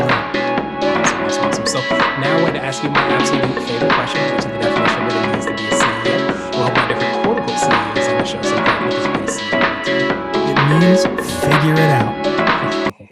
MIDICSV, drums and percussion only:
0, 0, Header, 1, 2, 480
1, 0, Start_track
1, 0, Tempo, 476190
1, 1541, Time_signature, 4, 2, 24, 8
1, 12999, End_track
2, 0, Start_track
2, 0, Title_t, "Drums"
2, 5, Note_on_c, 9, 82, 35
2, 100, Note_on_c, 9, 36, 112
2, 103, Note_on_c, 9, 42, 67
2, 104, Note_on_c, 9, 39, 116
2, 106, Note_off_c, 9, 82, 0
2, 201, Note_off_c, 9, 36, 0
2, 204, Note_off_c, 9, 42, 0
2, 205, Note_off_c, 9, 39, 0
2, 343, Note_on_c, 9, 46, 100
2, 343, Note_on_c, 9, 82, 86
2, 444, Note_off_c, 9, 46, 0
2, 444, Note_off_c, 9, 82, 0
2, 478, Note_on_c, 9, 42, 54
2, 478, Note_on_c, 9, 82, 36
2, 579, Note_off_c, 9, 42, 0
2, 579, Note_off_c, 9, 82, 0
2, 581, Note_on_c, 9, 36, 116
2, 583, Note_on_c, 9, 42, 67
2, 591, Note_on_c, 9, 82, 52
2, 681, Note_off_c, 9, 36, 0
2, 684, Note_off_c, 9, 42, 0
2, 692, Note_off_c, 9, 82, 0
2, 719, Note_on_c, 9, 82, 37
2, 820, Note_off_c, 9, 82, 0
2, 822, Note_on_c, 9, 46, 99
2, 830, Note_on_c, 9, 82, 80
2, 923, Note_off_c, 9, 46, 0
2, 930, Note_off_c, 9, 82, 0
2, 957, Note_on_c, 9, 42, 54
2, 962, Note_on_c, 9, 82, 39
2, 1058, Note_off_c, 9, 42, 0
2, 1060, Note_on_c, 9, 36, 114
2, 1061, Note_on_c, 9, 42, 66
2, 1062, Note_on_c, 9, 39, 114
2, 1063, Note_off_c, 9, 82, 0
2, 1161, Note_off_c, 9, 36, 0
2, 1162, Note_off_c, 9, 42, 0
2, 1163, Note_off_c, 9, 39, 0
2, 1302, Note_on_c, 9, 46, 99
2, 1311, Note_on_c, 9, 82, 79
2, 1403, Note_off_c, 9, 46, 0
2, 1412, Note_off_c, 9, 82, 0
2, 1438, Note_on_c, 9, 42, 62
2, 1440, Note_on_c, 9, 82, 39
2, 1539, Note_off_c, 9, 42, 0
2, 1540, Note_off_c, 9, 82, 0
2, 1540, Note_on_c, 9, 36, 112
2, 1542, Note_on_c, 9, 82, 51
2, 1543, Note_on_c, 9, 42, 67
2, 1641, Note_off_c, 9, 36, 0
2, 1643, Note_off_c, 9, 42, 0
2, 1643, Note_off_c, 9, 82, 0
2, 1678, Note_on_c, 9, 37, 58
2, 1682, Note_on_c, 9, 82, 35
2, 1779, Note_off_c, 9, 37, 0
2, 1781, Note_on_c, 9, 46, 102
2, 1783, Note_off_c, 9, 82, 0
2, 1785, Note_on_c, 9, 82, 90
2, 1882, Note_off_c, 9, 46, 0
2, 1886, Note_off_c, 9, 82, 0
2, 1917, Note_on_c, 9, 82, 39
2, 1919, Note_on_c, 9, 42, 55
2, 2018, Note_off_c, 9, 82, 0
2, 2019, Note_off_c, 9, 42, 0
2, 2020, Note_on_c, 9, 36, 113
2, 2023, Note_on_c, 9, 42, 68
2, 2024, Note_on_c, 9, 39, 119
2, 2121, Note_off_c, 9, 36, 0
2, 2124, Note_off_c, 9, 42, 0
2, 2125, Note_off_c, 9, 39, 0
2, 2259, Note_on_c, 9, 82, 93
2, 2262, Note_on_c, 9, 46, 97
2, 2360, Note_off_c, 9, 82, 0
2, 2363, Note_off_c, 9, 46, 0
2, 2399, Note_on_c, 9, 46, 61
2, 2499, Note_off_c, 9, 46, 0
2, 2501, Note_on_c, 9, 36, 120
2, 2504, Note_on_c, 9, 82, 48
2, 2505, Note_on_c, 9, 42, 70
2, 2601, Note_off_c, 9, 36, 0
2, 2604, Note_off_c, 9, 82, 0
2, 2606, Note_off_c, 9, 42, 0
2, 2631, Note_on_c, 9, 82, 37
2, 2732, Note_off_c, 9, 82, 0
2, 2743, Note_on_c, 9, 46, 100
2, 2744, Note_on_c, 9, 82, 79
2, 2844, Note_off_c, 9, 46, 0
2, 2844, Note_off_c, 9, 82, 0
2, 2876, Note_on_c, 9, 36, 58
2, 2886, Note_on_c, 9, 82, 35
2, 2977, Note_off_c, 9, 36, 0
2, 2981, Note_on_c, 9, 36, 121
2, 2984, Note_on_c, 9, 42, 70
2, 2985, Note_on_c, 9, 39, 118
2, 2986, Note_off_c, 9, 82, 0
2, 3082, Note_off_c, 9, 36, 0
2, 3085, Note_off_c, 9, 42, 0
2, 3086, Note_off_c, 9, 39, 0
2, 3120, Note_on_c, 9, 38, 54
2, 3219, Note_on_c, 9, 82, 92
2, 3220, Note_off_c, 9, 38, 0
2, 3222, Note_on_c, 9, 38, 78
2, 3222, Note_on_c, 9, 46, 99
2, 3320, Note_off_c, 9, 82, 0
2, 3323, Note_off_c, 9, 38, 0
2, 3323, Note_off_c, 9, 46, 0
2, 3359, Note_on_c, 9, 38, 79
2, 3359, Note_on_c, 9, 42, 66
2, 3460, Note_off_c, 9, 38, 0
2, 3460, Note_off_c, 9, 42, 0
2, 3461, Note_on_c, 9, 36, 120
2, 3463, Note_on_c, 9, 42, 70
2, 3463, Note_on_c, 9, 49, 105
2, 3464, Note_on_c, 9, 69, 34
2, 3562, Note_off_c, 9, 36, 0
2, 3564, Note_off_c, 9, 42, 0
2, 3564, Note_off_c, 9, 49, 0
2, 3565, Note_off_c, 9, 69, 0
2, 3597, Note_on_c, 9, 37, 57
2, 3698, Note_off_c, 9, 37, 0
2, 3701, Note_on_c, 9, 46, 107
2, 3702, Note_on_c, 9, 69, 80
2, 3802, Note_off_c, 9, 46, 0
2, 3803, Note_off_c, 9, 69, 0
2, 3836, Note_on_c, 9, 42, 55
2, 3837, Note_on_c, 9, 69, 43
2, 3937, Note_off_c, 9, 42, 0
2, 3937, Note_off_c, 9, 69, 0
2, 3940, Note_on_c, 9, 42, 69
2, 3941, Note_on_c, 9, 36, 117
2, 3941, Note_on_c, 9, 39, 123
2, 3941, Note_on_c, 9, 69, 34
2, 4041, Note_off_c, 9, 42, 0
2, 4041, Note_off_c, 9, 69, 0
2, 4042, Note_off_c, 9, 36, 0
2, 4042, Note_off_c, 9, 39, 0
2, 4181, Note_on_c, 9, 46, 108
2, 4181, Note_on_c, 9, 69, 79
2, 4282, Note_off_c, 9, 46, 0
2, 4282, Note_off_c, 9, 69, 0
2, 4316, Note_on_c, 9, 42, 56
2, 4316, Note_on_c, 9, 69, 45
2, 4416, Note_off_c, 9, 42, 0
2, 4417, Note_off_c, 9, 69, 0
2, 4419, Note_on_c, 9, 42, 69
2, 4420, Note_on_c, 9, 69, 34
2, 4421, Note_on_c, 9, 36, 124
2, 4520, Note_off_c, 9, 42, 0
2, 4520, Note_off_c, 9, 69, 0
2, 4522, Note_off_c, 9, 36, 0
2, 4660, Note_on_c, 9, 46, 107
2, 4661, Note_on_c, 9, 69, 80
2, 4761, Note_off_c, 9, 46, 0
2, 4762, Note_off_c, 9, 69, 0
2, 4797, Note_on_c, 9, 42, 56
2, 4797, Note_on_c, 9, 69, 44
2, 4898, Note_off_c, 9, 42, 0
2, 4898, Note_off_c, 9, 69, 0
2, 4901, Note_on_c, 9, 36, 124
2, 4903, Note_on_c, 9, 42, 70
2, 4903, Note_on_c, 9, 69, 33
2, 4904, Note_on_c, 9, 39, 121
2, 5002, Note_off_c, 9, 36, 0
2, 5004, Note_off_c, 9, 42, 0
2, 5004, Note_off_c, 9, 69, 0
2, 5005, Note_off_c, 9, 39, 0
2, 5141, Note_on_c, 9, 46, 107
2, 5141, Note_on_c, 9, 69, 82
2, 5241, Note_off_c, 9, 46, 0
2, 5242, Note_off_c, 9, 69, 0
2, 5276, Note_on_c, 9, 42, 66
2, 5277, Note_on_c, 9, 69, 47
2, 5377, Note_off_c, 9, 42, 0
2, 5378, Note_off_c, 9, 69, 0
2, 5380, Note_on_c, 9, 42, 68
2, 5380, Note_on_c, 9, 69, 32
2, 5381, Note_on_c, 9, 36, 123
2, 5481, Note_off_c, 9, 36, 0
2, 5481, Note_off_c, 9, 42, 0
2, 5481, Note_off_c, 9, 69, 0
2, 5516, Note_on_c, 9, 37, 61
2, 5617, Note_off_c, 9, 37, 0
2, 5619, Note_on_c, 9, 46, 112
2, 5620, Note_on_c, 9, 69, 74
2, 5720, Note_off_c, 9, 46, 0
2, 5721, Note_off_c, 9, 69, 0
2, 5755, Note_on_c, 9, 42, 53
2, 5755, Note_on_c, 9, 69, 44
2, 5856, Note_off_c, 9, 42, 0
2, 5856, Note_off_c, 9, 69, 0
2, 5860, Note_on_c, 9, 36, 121
2, 5860, Note_on_c, 9, 42, 67
2, 5860, Note_on_c, 9, 69, 33
2, 5861, Note_on_c, 9, 39, 127
2, 5961, Note_off_c, 9, 36, 0
2, 5961, Note_off_c, 9, 42, 0
2, 5961, Note_off_c, 9, 69, 0
2, 5962, Note_off_c, 9, 39, 0
2, 6099, Note_on_c, 9, 46, 110
2, 6099, Note_on_c, 9, 69, 74
2, 6200, Note_off_c, 9, 46, 0
2, 6200, Note_off_c, 9, 69, 0
2, 6234, Note_on_c, 9, 46, 65
2, 6235, Note_on_c, 9, 69, 44
2, 6335, Note_off_c, 9, 46, 0
2, 6336, Note_off_c, 9, 69, 0
2, 6340, Note_on_c, 9, 36, 127
2, 6340, Note_on_c, 9, 69, 33
2, 6440, Note_off_c, 9, 36, 0
2, 6441, Note_off_c, 9, 69, 0
2, 6578, Note_on_c, 9, 46, 113
2, 6578, Note_on_c, 9, 69, 76
2, 6678, Note_off_c, 9, 46, 0
2, 6679, Note_off_c, 9, 69, 0
2, 6714, Note_on_c, 9, 42, 55
2, 6714, Note_on_c, 9, 69, 45
2, 6814, Note_off_c, 9, 42, 0
2, 6815, Note_off_c, 9, 69, 0
2, 6818, Note_on_c, 9, 42, 67
2, 6819, Note_on_c, 9, 39, 125
2, 6819, Note_on_c, 9, 69, 33
2, 6820, Note_on_c, 9, 36, 124
2, 6919, Note_off_c, 9, 42, 0
2, 6920, Note_off_c, 9, 36, 0
2, 6920, Note_off_c, 9, 39, 0
2, 6920, Note_off_c, 9, 69, 0
2, 6954, Note_on_c, 9, 37, 68
2, 7055, Note_off_c, 9, 37, 0
2, 7057, Note_on_c, 9, 46, 113
2, 7058, Note_on_c, 9, 69, 77
2, 7158, Note_off_c, 9, 46, 0
2, 7158, Note_off_c, 9, 69, 0
2, 7192, Note_on_c, 9, 42, 65
2, 7192, Note_on_c, 9, 69, 44
2, 7293, Note_off_c, 9, 42, 0
2, 7293, Note_off_c, 9, 69, 0
2, 7298, Note_on_c, 9, 42, 64
2, 7299, Note_on_c, 9, 36, 124
2, 7299, Note_on_c, 9, 69, 32
2, 7399, Note_off_c, 9, 42, 0
2, 7399, Note_off_c, 9, 69, 0
2, 7400, Note_off_c, 9, 36, 0
2, 7434, Note_on_c, 9, 37, 63
2, 7534, Note_off_c, 9, 37, 0
2, 7539, Note_on_c, 9, 46, 113
2, 7539, Note_on_c, 9, 69, 76
2, 7639, Note_off_c, 9, 46, 0
2, 7640, Note_off_c, 9, 69, 0
2, 7675, Note_on_c, 9, 42, 52
2, 7676, Note_on_c, 9, 69, 43
2, 7776, Note_off_c, 9, 42, 0
2, 7776, Note_off_c, 9, 69, 0
2, 7780, Note_on_c, 9, 36, 127
2, 7781, Note_on_c, 9, 42, 65
2, 7781, Note_on_c, 9, 69, 32
2, 7782, Note_on_c, 9, 39, 126
2, 7881, Note_off_c, 9, 36, 0
2, 7882, Note_off_c, 9, 42, 0
2, 7882, Note_off_c, 9, 69, 0
2, 7883, Note_off_c, 9, 39, 0
2, 8021, Note_on_c, 9, 46, 109
2, 8021, Note_on_c, 9, 69, 74
2, 8121, Note_off_c, 9, 46, 0
2, 8122, Note_off_c, 9, 69, 0
2, 8156, Note_on_c, 9, 42, 54
2, 8156, Note_on_c, 9, 69, 43
2, 8256, Note_off_c, 9, 42, 0
2, 8257, Note_off_c, 9, 69, 0
2, 8260, Note_on_c, 9, 36, 127
2, 8260, Note_on_c, 9, 42, 65
2, 8260, Note_on_c, 9, 69, 33
2, 8361, Note_off_c, 9, 36, 0
2, 8361, Note_off_c, 9, 42, 0
2, 8361, Note_off_c, 9, 69, 0
2, 8499, Note_on_c, 9, 46, 109
2, 8499, Note_on_c, 9, 69, 77
2, 8600, Note_off_c, 9, 46, 0
2, 8600, Note_off_c, 9, 69, 0
2, 8636, Note_on_c, 9, 42, 51
2, 8636, Note_on_c, 9, 69, 42
2, 8737, Note_off_c, 9, 42, 0
2, 8737, Note_off_c, 9, 69, 0
2, 8740, Note_on_c, 9, 36, 127
2, 8741, Note_on_c, 9, 42, 66
2, 8741, Note_on_c, 9, 69, 33
2, 8742, Note_on_c, 9, 39, 124
2, 8841, Note_off_c, 9, 36, 0
2, 8842, Note_off_c, 9, 39, 0
2, 8842, Note_off_c, 9, 42, 0
2, 8842, Note_off_c, 9, 69, 0
2, 8980, Note_on_c, 9, 46, 116
2, 8981, Note_on_c, 9, 69, 74
2, 9081, Note_off_c, 9, 46, 0
2, 9082, Note_off_c, 9, 69, 0
2, 9114, Note_on_c, 9, 42, 63
2, 9115, Note_on_c, 9, 69, 44
2, 9215, Note_off_c, 9, 42, 0
2, 9216, Note_off_c, 9, 69, 0
2, 9219, Note_on_c, 9, 42, 63
2, 9219, Note_on_c, 9, 69, 33
2, 9220, Note_on_c, 9, 36, 126
2, 9319, Note_off_c, 9, 42, 0
2, 9320, Note_off_c, 9, 69, 0
2, 9321, Note_off_c, 9, 36, 0
2, 9355, Note_on_c, 9, 37, 66
2, 9456, Note_off_c, 9, 37, 0
2, 9459, Note_on_c, 9, 46, 113
2, 9459, Note_on_c, 9, 69, 78
2, 9559, Note_off_c, 9, 46, 0
2, 9560, Note_off_c, 9, 69, 0
2, 9593, Note_on_c, 9, 42, 50
2, 9594, Note_on_c, 9, 69, 43
2, 9694, Note_off_c, 9, 42, 0
2, 9695, Note_off_c, 9, 69, 0
2, 9699, Note_on_c, 9, 42, 64
2, 9700, Note_on_c, 9, 36, 123
2, 9700, Note_on_c, 9, 39, 119
2, 9700, Note_on_c, 9, 69, 33
2, 9800, Note_off_c, 9, 42, 0
2, 9801, Note_off_c, 9, 36, 0
2, 9801, Note_off_c, 9, 39, 0
2, 9801, Note_off_c, 9, 69, 0
2, 9938, Note_on_c, 9, 46, 110
2, 9939, Note_on_c, 9, 69, 73
2, 10039, Note_off_c, 9, 46, 0
2, 10040, Note_off_c, 9, 69, 0
2, 10075, Note_on_c, 9, 46, 68
2, 10076, Note_on_c, 9, 69, 44
2, 10176, Note_off_c, 9, 46, 0
2, 10177, Note_off_c, 9, 69, 0
2, 10179, Note_on_c, 9, 42, 63
2, 10180, Note_on_c, 9, 36, 127
2, 10180, Note_on_c, 9, 69, 33
2, 10280, Note_off_c, 9, 42, 0
2, 10281, Note_off_c, 9, 36, 0
2, 10281, Note_off_c, 9, 69, 0
2, 10419, Note_on_c, 9, 46, 107
2, 10420, Note_on_c, 9, 69, 77
2, 10520, Note_off_c, 9, 46, 0
2, 10521, Note_off_c, 9, 69, 0
2, 10557, Note_on_c, 9, 42, 51
2, 10557, Note_on_c, 9, 69, 44
2, 10657, Note_off_c, 9, 42, 0
2, 10658, Note_off_c, 9, 69, 0
2, 10660, Note_on_c, 9, 36, 124
2, 10660, Note_on_c, 9, 42, 62
2, 10660, Note_on_c, 9, 69, 33
2, 10661, Note_on_c, 9, 39, 115
2, 10761, Note_off_c, 9, 36, 0
2, 10761, Note_off_c, 9, 42, 0
2, 10761, Note_off_c, 9, 69, 0
2, 10762, Note_off_c, 9, 39, 0
2, 10794, Note_on_c, 9, 37, 72
2, 10895, Note_off_c, 9, 37, 0
2, 10897, Note_on_c, 9, 46, 112
2, 10898, Note_on_c, 9, 69, 78
2, 10998, Note_off_c, 9, 46, 0
2, 10998, Note_off_c, 9, 69, 0
2, 11033, Note_on_c, 9, 42, 61
2, 11033, Note_on_c, 9, 69, 45
2, 11134, Note_off_c, 9, 42, 0
2, 11134, Note_off_c, 9, 69, 0
2, 11138, Note_on_c, 9, 42, 63
2, 11139, Note_on_c, 9, 69, 34
2, 11140, Note_on_c, 9, 36, 121
2, 11239, Note_off_c, 9, 42, 0
2, 11239, Note_off_c, 9, 69, 0
2, 11241, Note_off_c, 9, 36, 0
2, 11273, Note_on_c, 9, 37, 64
2, 11374, Note_off_c, 9, 37, 0
2, 11377, Note_on_c, 9, 46, 109
2, 11378, Note_on_c, 9, 69, 79
2, 11478, Note_off_c, 9, 46, 0
2, 11479, Note_off_c, 9, 69, 0
2, 11512, Note_on_c, 9, 42, 50
2, 11513, Note_on_c, 9, 69, 45
2, 11613, Note_off_c, 9, 42, 0
2, 11614, Note_off_c, 9, 69, 0
2, 11617, Note_on_c, 9, 42, 63
2, 11618, Note_on_c, 9, 39, 115
2, 11618, Note_on_c, 9, 69, 34
2, 11620, Note_on_c, 9, 36, 120
2, 11718, Note_off_c, 9, 42, 0
2, 11718, Note_off_c, 9, 69, 0
2, 11719, Note_off_c, 9, 39, 0
2, 11721, Note_off_c, 9, 36, 0
2, 11856, Note_on_c, 9, 46, 106
2, 11857, Note_on_c, 9, 69, 78
2, 11957, Note_off_c, 9, 46, 0
2, 11957, Note_off_c, 9, 69, 0
2, 11993, Note_on_c, 9, 42, 51
2, 11994, Note_on_c, 9, 69, 47
2, 12094, Note_off_c, 9, 42, 0
2, 12094, Note_off_c, 9, 69, 0
2, 12099, Note_on_c, 9, 42, 62
2, 12099, Note_on_c, 9, 69, 34
2, 12100, Note_on_c, 9, 36, 127
2, 12200, Note_off_c, 9, 36, 0
2, 12200, Note_off_c, 9, 42, 0
2, 12200, Note_off_c, 9, 69, 0
2, 12338, Note_on_c, 9, 46, 105
2, 12339, Note_on_c, 9, 69, 82
2, 12439, Note_off_c, 9, 46, 0
2, 12440, Note_off_c, 9, 69, 0
2, 12475, Note_on_c, 9, 42, 51
2, 12475, Note_on_c, 9, 69, 46
2, 12575, Note_off_c, 9, 42, 0
2, 12576, Note_off_c, 9, 69, 0
2, 12580, Note_on_c, 9, 36, 123
2, 12581, Note_on_c, 9, 42, 64
2, 12581, Note_on_c, 9, 69, 33
2, 12582, Note_on_c, 9, 39, 118
2, 12681, Note_off_c, 9, 36, 0
2, 12682, Note_off_c, 9, 39, 0
2, 12682, Note_off_c, 9, 42, 0
2, 12682, Note_off_c, 9, 69, 0
2, 12818, Note_on_c, 9, 46, 107
2, 12819, Note_on_c, 9, 69, 83
2, 12919, Note_off_c, 9, 46, 0
2, 12920, Note_off_c, 9, 69, 0
2, 12954, Note_on_c, 9, 42, 61
2, 12954, Note_on_c, 9, 69, 47
2, 12999, Note_off_c, 9, 42, 0
2, 12999, Note_off_c, 9, 69, 0
2, 12999, End_track
0, 0, End_of_file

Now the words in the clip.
learn. Awesome, awesome, awesome. So now I wanted to ask you my absolute favorite question, which is the definition of what it means to be a CEO. And we're hoping to have different quote unquote CEOs on the show. So, Greg, what does being a CEO mean to you? It means figure it out.